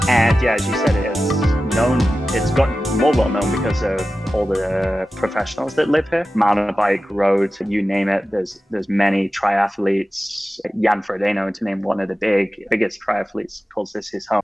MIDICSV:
0, 0, Header, 1, 8, 480
1, 0, Start_track
1, 0, Tempo, 566038
1, 1216, Time_signature, 4, 2, 24, 8
1, 10944, End_track
2, 0, Start_track
2, 0, Title_t, "Analog synth pad"
2, 0, Program_c, 0, 89
2, 0, Note_on_c, 0, 71, 71
2, 0, Note_on_c, 0, 79, 67
2, 0, Note_on_c, 0, 88, 84
2, 1182, Note_off_c, 0, 71, 0
2, 1183, Note_off_c, 0, 88, 0
2, 1184, Note_off_c, 0, 79, 0
2, 1218, Note_on_c, 0, 86, 84
2, 1219, Note_on_c, 0, 78, 66
2, 1220, Note_on_c, 0, 72, 74
2, 4783, Note_off_c, 0, 86, 0
2, 4784, Note_off_c, 0, 72, 0
2, 4784, Note_off_c, 0, 78, 0
2, 4814, Note_on_c, 0, 60, 73
2, 4815, Note_on_c, 0, 83, 71
2, 4816, Note_on_c, 0, 88, 84
2, 8861, Note_off_c, 0, 60, 0
2, 8862, Note_off_c, 0, 83, 0
2, 8862, Note_off_c, 0, 88, 0
2, 10944, End_track
3, 0, Start_track
3, 0, Title_t, "Clean electric guitar"
3, 0, Program_c, 1, 27
3, 249, Note_on_c, 1, 64, 82
3, 256, Note_on_c, 1, 67, 81
3, 263, Note_on_c, 1, 69, 92
3, 436, Note_off_c, 1, 64, 0
3, 440, Note_off_c, 1, 67, 0
3, 443, Note_off_c, 1, 69, 0
3, 615, Note_on_c, 1, 64, 88
3, 622, Note_on_c, 1, 67, 78
3, 630, Note_on_c, 1, 69, 95
3, 732, Note_off_c, 1, 64, 0
3, 735, Note_off_c, 1, 67, 0
3, 739, Note_off_c, 1, 69, 0
3, 1208, Note_on_c, 1, 62, 110
3, 1215, Note_on_c, 1, 66, 97
3, 1223, Note_on_c, 1, 72, 119
3, 1339, Note_off_c, 1, 62, 0
3, 1343, Note_off_c, 1, 66, 0
3, 1347, Note_off_c, 1, 72, 0
3, 1447, Note_on_c, 1, 62, 92
3, 1455, Note_on_c, 1, 66, 82
3, 1462, Note_on_c, 1, 72, 101
3, 1819, Note_off_c, 1, 62, 0
3, 1823, Note_off_c, 1, 66, 0
3, 1826, Note_off_c, 1, 72, 0
3, 2170, Note_on_c, 1, 62, 86
3, 2177, Note_on_c, 1, 66, 77
3, 2184, Note_on_c, 1, 72, 89
3, 2356, Note_off_c, 1, 62, 0
3, 2360, Note_off_c, 1, 66, 0
3, 2364, Note_off_c, 1, 72, 0
3, 2538, Note_on_c, 1, 62, 88
3, 2547, Note_on_c, 1, 66, 83
3, 2554, Note_on_c, 1, 72, 97
3, 2653, Note_off_c, 1, 62, 0
3, 2658, Note_off_c, 1, 66, 0
3, 2661, Note_off_c, 1, 72, 0
3, 3129, Note_on_c, 1, 62, 105
3, 3136, Note_on_c, 1, 66, 101
3, 3144, Note_on_c, 1, 72, 121
3, 3260, Note_off_c, 1, 62, 0
3, 3263, Note_off_c, 1, 66, 0
3, 3268, Note_off_c, 1, 72, 0
3, 3369, Note_on_c, 1, 62, 88
3, 3376, Note_on_c, 1, 66, 86
3, 3384, Note_on_c, 1, 72, 99
3, 3740, Note_off_c, 1, 62, 0
3, 3743, Note_off_c, 1, 66, 0
3, 3747, Note_off_c, 1, 72, 0
3, 4089, Note_on_c, 1, 62, 84
3, 4097, Note_on_c, 1, 66, 77
3, 4104, Note_on_c, 1, 72, 93
3, 4276, Note_off_c, 1, 62, 0
3, 4280, Note_off_c, 1, 66, 0
3, 4284, Note_off_c, 1, 72, 0
3, 4454, Note_on_c, 1, 62, 86
3, 4462, Note_on_c, 1, 66, 74
3, 4470, Note_on_c, 1, 74, 94
3, 4572, Note_off_c, 1, 62, 0
3, 4575, Note_off_c, 1, 66, 0
3, 4579, Note_off_c, 1, 74, 0
3, 4810, Note_on_c, 1, 60, 91
3, 4818, Note_on_c, 1, 64, 82
3, 4825, Note_on_c, 1, 71, 100
3, 5203, Note_off_c, 1, 60, 0
3, 5207, Note_off_c, 1, 64, 0
3, 5210, Note_off_c, 1, 71, 0
3, 5291, Note_on_c, 1, 60, 88
3, 5298, Note_on_c, 1, 64, 82
3, 5304, Note_on_c, 1, 67, 98
3, 5661, Note_off_c, 1, 60, 0
3, 5664, Note_off_c, 1, 64, 0
3, 5667, Note_off_c, 1, 67, 0
3, 6009, Note_on_c, 1, 60, 84
3, 6017, Note_on_c, 1, 64, 77
3, 6026, Note_on_c, 1, 71, 94
3, 6196, Note_off_c, 1, 60, 0
3, 6200, Note_off_c, 1, 64, 0
3, 6204, Note_off_c, 1, 71, 0
3, 6376, Note_on_c, 1, 60, 84
3, 6383, Note_on_c, 1, 64, 78
3, 6391, Note_on_c, 1, 71, 93
3, 6492, Note_off_c, 1, 60, 0
3, 6496, Note_off_c, 1, 64, 0
3, 6500, Note_off_c, 1, 71, 0
3, 6968, Note_on_c, 1, 60, 107
3, 6976, Note_on_c, 1, 64, 92
3, 6984, Note_on_c, 1, 71, 114
3, 7099, Note_off_c, 1, 60, 0
3, 7104, Note_off_c, 1, 64, 0
3, 7107, Note_off_c, 1, 71, 0
3, 7211, Note_on_c, 1, 60, 85
3, 7219, Note_on_c, 1, 64, 82
3, 7227, Note_on_c, 1, 66, 98
3, 7581, Note_off_c, 1, 60, 0
3, 7585, Note_off_c, 1, 64, 0
3, 7589, Note_off_c, 1, 66, 0
3, 7929, Note_on_c, 1, 60, 79
3, 7937, Note_on_c, 1, 64, 72
3, 7945, Note_on_c, 1, 71, 92
3, 8116, Note_off_c, 1, 60, 0
3, 8120, Note_off_c, 1, 64, 0
3, 8124, Note_off_c, 1, 71, 0
3, 8297, Note_on_c, 1, 60, 84
3, 8304, Note_on_c, 1, 64, 76
3, 8313, Note_on_c, 1, 71, 92
3, 8413, Note_off_c, 1, 60, 0
3, 8416, Note_off_c, 1, 64, 0
3, 8421, Note_off_c, 1, 71, 0
3, 10944, End_track
4, 0, Start_track
4, 0, Title_t, "Analog polysynth"
4, 0, Program_c, 2, 90
4, 614, Note_on_c, 2, 59, 97
4, 622, Note_on_c, 2, 62, 85
4, 625, Note_on_c, 2, 64, 88
4, 631, Note_on_c, 2, 69, 101
4, 1184, Note_off_c, 2, 59, 0
4, 1188, Note_off_c, 2, 62, 0
4, 1190, Note_off_c, 2, 64, 0
4, 1193, Note_off_c, 2, 69, 0
4, 1208, Note_on_c, 2, 60, 68
4, 1215, Note_on_c, 2, 64, 64
4, 1226, Note_on_c, 2, 69, 77
4, 2625, Note_off_c, 2, 60, 0
4, 2628, Note_off_c, 2, 64, 0
4, 2634, Note_off_c, 2, 69, 0
4, 2655, Note_on_c, 2, 60, 86
4, 2658, Note_on_c, 2, 64, 76
4, 2660, Note_on_c, 2, 66, 82
4, 2663, Note_on_c, 2, 71, 94
4, 2868, Note_off_c, 2, 60, 0
4, 2870, Note_off_c, 2, 64, 0
4, 2871, Note_off_c, 2, 66, 0
4, 2873, Note_off_c, 2, 71, 0
4, 2895, Note_on_c, 2, 60, 92
4, 2899, Note_on_c, 2, 64, 86
4, 2900, Note_on_c, 2, 66, 84
4, 2902, Note_on_c, 2, 69, 100
4, 3109, Note_off_c, 2, 60, 0
4, 3110, Note_off_c, 2, 64, 0
4, 3111, Note_off_c, 2, 66, 0
4, 3112, Note_off_c, 2, 69, 0
4, 3135, Note_on_c, 2, 60, 76
4, 3138, Note_on_c, 2, 64, 69
4, 3141, Note_on_c, 2, 66, 65
4, 3144, Note_on_c, 2, 71, 84
4, 3210, Note_off_c, 2, 60, 0
4, 3211, Note_off_c, 2, 64, 0
4, 3213, Note_off_c, 2, 66, 0
4, 3214, Note_off_c, 2, 71, 0
4, 4333, Note_on_c, 2, 60, 86
4, 4334, Note_on_c, 2, 64, 75
4, 4338, Note_on_c, 2, 66, 81
4, 4341, Note_on_c, 2, 72, 96
4, 4788, Note_off_c, 2, 60, 0
4, 4788, Note_off_c, 2, 64, 0
4, 4790, Note_off_c, 2, 66, 0
4, 4792, Note_off_c, 2, 72, 0
4, 4812, Note_on_c, 2, 62, 82
4, 4814, Note_on_c, 2, 64, 75
4, 4817, Note_on_c, 2, 67, 71
4, 4820, Note_on_c, 2, 71, 92
4, 5027, Note_off_c, 2, 62, 0
4, 5028, Note_off_c, 2, 64, 0
4, 5029, Note_off_c, 2, 67, 0
4, 5031, Note_off_c, 2, 71, 0
4, 5047, Note_on_c, 2, 62, 69
4, 5052, Note_on_c, 2, 64, 68
4, 5058, Note_on_c, 2, 67, 66
4, 5064, Note_on_c, 2, 71, 76
4, 6464, Note_off_c, 2, 62, 0
4, 6467, Note_off_c, 2, 64, 0
4, 6470, Note_off_c, 2, 67, 0
4, 6473, Note_off_c, 2, 71, 0
4, 6494, Note_on_c, 2, 62, 85
4, 6497, Note_on_c, 2, 64, 76
4, 6500, Note_on_c, 2, 67, 79
4, 6503, Note_on_c, 2, 72, 94
4, 6708, Note_off_c, 2, 62, 0
4, 6709, Note_off_c, 2, 64, 0
4, 6711, Note_off_c, 2, 67, 0
4, 6713, Note_off_c, 2, 72, 0
4, 6736, Note_on_c, 2, 62, 94
4, 6738, Note_on_c, 2, 64, 83
4, 6742, Note_on_c, 2, 67, 84
4, 6743, Note_on_c, 2, 71, 102
4, 6949, Note_off_c, 2, 62, 0
4, 6950, Note_off_c, 2, 64, 0
4, 6952, Note_off_c, 2, 67, 0
4, 6952, Note_off_c, 2, 71, 0
4, 6977, Note_on_c, 2, 62, 70
4, 6983, Note_on_c, 2, 67, 68
4, 6984, Note_on_c, 2, 72, 77
4, 7051, Note_off_c, 2, 62, 0
4, 7054, Note_off_c, 2, 67, 0
4, 7054, Note_off_c, 2, 72, 0
4, 8295, Note_on_c, 2, 62, 91
4, 8301, Note_on_c, 2, 64, 84
4, 8308, Note_on_c, 2, 67, 80
4, 8312, Note_on_c, 2, 71, 103
4, 8865, Note_off_c, 2, 62, 0
4, 8868, Note_off_c, 2, 64, 0
4, 8871, Note_off_c, 2, 67, 0
4, 8873, Note_off_c, 2, 71, 0
4, 10944, End_track
5, 0, Start_track
5, 0, Title_t, "Picked electric bass"
5, 0, Program_c, 3, 34
5, 19, Note_on_c, 3, 43, 76
5, 111, Note_off_c, 3, 43, 0
5, 144, Note_on_c, 3, 43, 94
5, 226, Note_off_c, 3, 43, 0
5, 259, Note_on_c, 3, 31, 90
5, 351, Note_off_c, 3, 31, 0
5, 497, Note_on_c, 3, 43, 86
5, 590, Note_off_c, 3, 43, 0
5, 740, Note_on_c, 3, 31, 92
5, 832, Note_off_c, 3, 31, 0
5, 976, Note_on_c, 3, 43, 79
5, 1069, Note_off_c, 3, 43, 0
5, 1103, Note_on_c, 3, 43, 85
5, 1186, Note_off_c, 3, 43, 0
5, 1220, Note_on_c, 3, 38, 96
5, 1398, Note_off_c, 3, 38, 0
5, 1458, Note_on_c, 3, 33, 93
5, 1550, Note_off_c, 3, 33, 0
5, 1584, Note_on_c, 3, 33, 85
5, 1700, Note_off_c, 3, 33, 0
5, 1700, Note_on_c, 3, 38, 90
5, 1936, Note_off_c, 3, 38, 0
5, 1936, Note_on_c, 3, 33, 74
5, 2029, Note_off_c, 3, 33, 0
5, 2062, Note_on_c, 3, 33, 92
5, 2146, Note_off_c, 3, 33, 0
5, 2415, Note_on_c, 3, 33, 69
5, 2509, Note_off_c, 3, 33, 0
5, 2659, Note_on_c, 3, 38, 74
5, 2751, Note_off_c, 3, 38, 0
5, 2895, Note_on_c, 3, 33, 95
5, 2989, Note_off_c, 3, 33, 0
5, 3022, Note_on_c, 3, 33, 84
5, 3106, Note_off_c, 3, 33, 0
5, 3140, Note_on_c, 3, 38, 91
5, 3318, Note_off_c, 3, 38, 0
5, 3374, Note_on_c, 3, 33, 93
5, 3468, Note_off_c, 3, 33, 0
5, 3504, Note_on_c, 3, 33, 88
5, 3619, Note_off_c, 3, 33, 0
5, 3619, Note_on_c, 3, 38, 92
5, 3857, Note_off_c, 3, 38, 0
5, 3857, Note_on_c, 3, 33, 73
5, 3950, Note_off_c, 3, 33, 0
5, 3984, Note_on_c, 3, 33, 95
5, 4067, Note_off_c, 3, 33, 0
5, 4099, Note_on_c, 3, 38, 89
5, 4191, Note_off_c, 3, 38, 0
5, 4337, Note_on_c, 3, 33, 73
5, 4430, Note_off_c, 3, 33, 0
5, 4579, Note_on_c, 3, 38, 77
5, 4671, Note_off_c, 3, 38, 0
5, 4818, Note_on_c, 3, 48, 95
5, 4910, Note_off_c, 3, 48, 0
5, 4945, Note_on_c, 3, 48, 82
5, 5027, Note_off_c, 3, 48, 0
5, 5059, Note_on_c, 3, 36, 89
5, 5238, Note_off_c, 3, 36, 0
5, 5298, Note_on_c, 3, 48, 89
5, 5391, Note_off_c, 3, 48, 0
5, 5424, Note_on_c, 3, 48, 86
5, 5539, Note_on_c, 3, 36, 90
5, 5552, Note_off_c, 3, 48, 0
5, 5776, Note_on_c, 3, 48, 74
5, 5789, Note_off_c, 3, 36, 0
5, 5870, Note_off_c, 3, 48, 0
5, 5902, Note_on_c, 3, 48, 92
5, 5985, Note_off_c, 3, 48, 0
5, 6021, Note_on_c, 3, 36, 91
5, 6112, Note_off_c, 3, 36, 0
5, 6256, Note_on_c, 3, 48, 72
5, 6350, Note_off_c, 3, 48, 0
5, 6500, Note_on_c, 3, 36, 74
5, 6592, Note_off_c, 3, 36, 0
5, 6734, Note_on_c, 3, 48, 92
5, 6829, Note_off_c, 3, 48, 0
5, 6862, Note_on_c, 3, 48, 84
5, 6945, Note_off_c, 3, 48, 0
5, 6980, Note_on_c, 3, 36, 89
5, 7158, Note_off_c, 3, 36, 0
5, 7215, Note_on_c, 3, 48, 90
5, 7309, Note_off_c, 3, 48, 0
5, 7342, Note_on_c, 3, 48, 80
5, 7460, Note_on_c, 3, 36, 89
5, 7473, Note_off_c, 3, 48, 0
5, 7696, Note_on_c, 3, 48, 74
5, 7708, Note_off_c, 3, 36, 0
5, 7789, Note_off_c, 3, 48, 0
5, 7822, Note_on_c, 3, 48, 90
5, 7905, Note_off_c, 3, 48, 0
5, 7938, Note_on_c, 3, 36, 89
5, 8031, Note_off_c, 3, 36, 0
5, 8176, Note_on_c, 3, 48, 68
5, 8269, Note_off_c, 3, 48, 0
5, 8420, Note_on_c, 3, 36, 89
5, 8598, Note_off_c, 3, 36, 0
5, 8655, Note_on_c, 3, 48, 89
5, 8749, Note_off_c, 3, 48, 0
5, 8783, Note_on_c, 3, 48, 80
5, 8866, Note_off_c, 3, 48, 0
5, 10944, End_track
6, 0, Start_track
6, 0, Title_t, "Muted clean electric guitar strokes"
6, 854, Note_on_c, 9, 29, 33
6, 939, Note_off_c, 9, 29, 0
6, 2777, Note_on_c, 9, 29, 33
6, 2862, Note_off_c, 9, 29, 0
6, 4697, Note_on_c, 9, 29, 30
6, 4782, Note_off_c, 9, 29, 0
6, 6616, Note_on_c, 9, 29, 33
6, 6701, Note_off_c, 9, 29, 0
6, 8537, Note_on_c, 9, 29, 31
6, 8622, Note_off_c, 9, 29, 0
6, 10944, End_track
7, 0, Start_track
7, 0, Title_t, "Muted picked electric bass strokes"
7, 385, Note_on_c, 9, 29, 42
7, 470, Note_off_c, 9, 29, 0
7, 625, Note_on_c, 9, 29, 39
7, 710, Note_off_c, 9, 29, 0
7, 2543, Note_on_c, 9, 29, 39
7, 2628, Note_off_c, 9, 29, 0
7, 6383, Note_on_c, 9, 29, 40
7, 6468, Note_off_c, 9, 29, 0
7, 8063, Note_on_c, 9, 29, 40
7, 8148, Note_off_c, 9, 29, 0
7, 8304, Note_on_c, 9, 29, 39
7, 8388, Note_off_c, 9, 29, 0
7, 10944, End_track
8, 0, Start_track
8, 0, Title_t, "Drums"
8, 15, Note_on_c, 9, 46, 106
8, 15, Note_on_c, 9, 76, 65
8, 21, Note_on_c, 9, 63, 58
8, 100, Note_off_c, 9, 46, 0
8, 100, Note_off_c, 9, 76, 0
8, 106, Note_off_c, 9, 63, 0
8, 145, Note_on_c, 9, 64, 78
8, 229, Note_off_c, 9, 64, 0
8, 253, Note_on_c, 9, 64, 80
8, 259, Note_on_c, 9, 36, 112
8, 338, Note_off_c, 9, 64, 0
8, 344, Note_off_c, 9, 36, 0
8, 495, Note_on_c, 9, 46, 101
8, 580, Note_off_c, 9, 46, 0
8, 735, Note_on_c, 9, 38, 113
8, 740, Note_on_c, 9, 36, 119
8, 820, Note_off_c, 9, 38, 0
8, 825, Note_off_c, 9, 36, 0
8, 975, Note_on_c, 9, 46, 97
8, 975, Note_on_c, 9, 63, 54
8, 1060, Note_off_c, 9, 46, 0
8, 1060, Note_off_c, 9, 63, 0
8, 1104, Note_on_c, 9, 76, 76
8, 1109, Note_on_c, 9, 64, 73
8, 1189, Note_off_c, 9, 76, 0
8, 1193, Note_off_c, 9, 64, 0
8, 1220, Note_on_c, 9, 36, 110
8, 1305, Note_off_c, 9, 36, 0
8, 1455, Note_on_c, 9, 46, 101
8, 1458, Note_on_c, 9, 63, 60
8, 1540, Note_off_c, 9, 46, 0
8, 1543, Note_off_c, 9, 63, 0
8, 1695, Note_on_c, 9, 38, 102
8, 1700, Note_on_c, 9, 36, 113
8, 1780, Note_off_c, 9, 38, 0
8, 1785, Note_off_c, 9, 36, 0
8, 1936, Note_on_c, 9, 46, 102
8, 1936, Note_on_c, 9, 76, 65
8, 1939, Note_on_c, 9, 63, 54
8, 2021, Note_off_c, 9, 46, 0
8, 2021, Note_off_c, 9, 76, 0
8, 2023, Note_off_c, 9, 63, 0
8, 2072, Note_on_c, 9, 64, 67
8, 2156, Note_off_c, 9, 64, 0
8, 2178, Note_on_c, 9, 64, 76
8, 2180, Note_on_c, 9, 36, 107
8, 2263, Note_off_c, 9, 64, 0
8, 2265, Note_off_c, 9, 36, 0
8, 2417, Note_on_c, 9, 46, 96
8, 2502, Note_off_c, 9, 46, 0
8, 2657, Note_on_c, 9, 38, 111
8, 2660, Note_on_c, 9, 36, 111
8, 2742, Note_off_c, 9, 38, 0
8, 2744, Note_off_c, 9, 36, 0
8, 2897, Note_on_c, 9, 46, 100
8, 2901, Note_on_c, 9, 63, 61
8, 2982, Note_off_c, 9, 46, 0
8, 2986, Note_off_c, 9, 63, 0
8, 3026, Note_on_c, 9, 64, 74
8, 3026, Note_on_c, 9, 76, 74
8, 3111, Note_off_c, 9, 64, 0
8, 3111, Note_off_c, 9, 76, 0
8, 3140, Note_on_c, 9, 36, 102
8, 3225, Note_off_c, 9, 36, 0
8, 3379, Note_on_c, 9, 46, 95
8, 3380, Note_on_c, 9, 63, 55
8, 3464, Note_off_c, 9, 46, 0
8, 3465, Note_off_c, 9, 63, 0
8, 3618, Note_on_c, 9, 38, 96
8, 3620, Note_on_c, 9, 36, 104
8, 3703, Note_off_c, 9, 38, 0
8, 3704, Note_off_c, 9, 36, 0
8, 3858, Note_on_c, 9, 63, 54
8, 3859, Note_on_c, 9, 46, 96
8, 3859, Note_on_c, 9, 76, 66
8, 3943, Note_off_c, 9, 63, 0
8, 3944, Note_off_c, 9, 46, 0
8, 3944, Note_off_c, 9, 76, 0
8, 3989, Note_on_c, 9, 64, 60
8, 4074, Note_off_c, 9, 64, 0
8, 4087, Note_on_c, 9, 64, 84
8, 4099, Note_on_c, 9, 36, 106
8, 4172, Note_off_c, 9, 64, 0
8, 4184, Note_off_c, 9, 36, 0
8, 4338, Note_on_c, 9, 46, 90
8, 4423, Note_off_c, 9, 46, 0
8, 4577, Note_on_c, 9, 38, 108
8, 4579, Note_on_c, 9, 36, 110
8, 4662, Note_off_c, 9, 38, 0
8, 4664, Note_off_c, 9, 36, 0
8, 4819, Note_on_c, 9, 46, 93
8, 4827, Note_on_c, 9, 63, 54
8, 4904, Note_off_c, 9, 46, 0
8, 4912, Note_off_c, 9, 63, 0
8, 4946, Note_on_c, 9, 76, 73
8, 4951, Note_on_c, 9, 64, 78
8, 5031, Note_off_c, 9, 76, 0
8, 5036, Note_off_c, 9, 64, 0
8, 5059, Note_on_c, 9, 36, 100
8, 5144, Note_off_c, 9, 36, 0
8, 5295, Note_on_c, 9, 63, 51
8, 5299, Note_on_c, 9, 46, 92
8, 5380, Note_off_c, 9, 63, 0
8, 5383, Note_off_c, 9, 46, 0
8, 5537, Note_on_c, 9, 38, 105
8, 5539, Note_on_c, 9, 36, 108
8, 5621, Note_off_c, 9, 38, 0
8, 5624, Note_off_c, 9, 36, 0
8, 5771, Note_on_c, 9, 63, 58
8, 5776, Note_on_c, 9, 46, 91
8, 5776, Note_on_c, 9, 76, 64
8, 5856, Note_off_c, 9, 63, 0
8, 5861, Note_off_c, 9, 46, 0
8, 5861, Note_off_c, 9, 76, 0
8, 5900, Note_on_c, 9, 64, 72
8, 5985, Note_off_c, 9, 64, 0
8, 6016, Note_on_c, 9, 64, 79
8, 6020, Note_on_c, 9, 36, 98
8, 6101, Note_off_c, 9, 64, 0
8, 6105, Note_off_c, 9, 36, 0
8, 6255, Note_on_c, 9, 46, 94
8, 6340, Note_off_c, 9, 46, 0
8, 6494, Note_on_c, 9, 38, 114
8, 6500, Note_on_c, 9, 36, 108
8, 6579, Note_off_c, 9, 38, 0
8, 6585, Note_off_c, 9, 36, 0
8, 6736, Note_on_c, 9, 46, 87
8, 6739, Note_on_c, 9, 63, 59
8, 6821, Note_off_c, 9, 46, 0
8, 6823, Note_off_c, 9, 63, 0
8, 6863, Note_on_c, 9, 76, 75
8, 6868, Note_on_c, 9, 64, 70
8, 6947, Note_off_c, 9, 76, 0
8, 6952, Note_off_c, 9, 64, 0
8, 6980, Note_on_c, 9, 36, 105
8, 7065, Note_off_c, 9, 36, 0
8, 7218, Note_on_c, 9, 46, 95
8, 7221, Note_on_c, 9, 63, 49
8, 7302, Note_off_c, 9, 46, 0
8, 7306, Note_off_c, 9, 63, 0
8, 7456, Note_on_c, 9, 38, 106
8, 7460, Note_on_c, 9, 36, 105
8, 7541, Note_off_c, 9, 38, 0
8, 7544, Note_off_c, 9, 36, 0
8, 7697, Note_on_c, 9, 46, 94
8, 7697, Note_on_c, 9, 76, 62
8, 7704, Note_on_c, 9, 63, 51
8, 7782, Note_off_c, 9, 46, 0
8, 7782, Note_off_c, 9, 76, 0
8, 7789, Note_off_c, 9, 63, 0
8, 7827, Note_on_c, 9, 64, 65
8, 7912, Note_off_c, 9, 64, 0
8, 7939, Note_on_c, 9, 36, 100
8, 7940, Note_on_c, 9, 64, 77
8, 8024, Note_off_c, 9, 36, 0
8, 8025, Note_off_c, 9, 64, 0
8, 8176, Note_on_c, 9, 46, 93
8, 8260, Note_off_c, 9, 46, 0
8, 8414, Note_on_c, 9, 38, 112
8, 8419, Note_on_c, 9, 36, 104
8, 8499, Note_off_c, 9, 38, 0
8, 8504, Note_off_c, 9, 36, 0
8, 8655, Note_on_c, 9, 46, 92
8, 8662, Note_on_c, 9, 63, 59
8, 8740, Note_off_c, 9, 46, 0
8, 8747, Note_off_c, 9, 63, 0
8, 8776, Note_on_c, 9, 64, 77
8, 8782, Note_on_c, 9, 76, 67
8, 8861, Note_off_c, 9, 64, 0
8, 8867, Note_off_c, 9, 76, 0
8, 10944, End_track
0, 0, End_of_file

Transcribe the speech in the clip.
And yeah, as you said, it's known. It's gotten more well known because of all the professionals that live here. Mountain bike, roads, you name it. There's there's many triathletes. Jan Frodeno, to name one of the big biggest triathletes, calls this his home.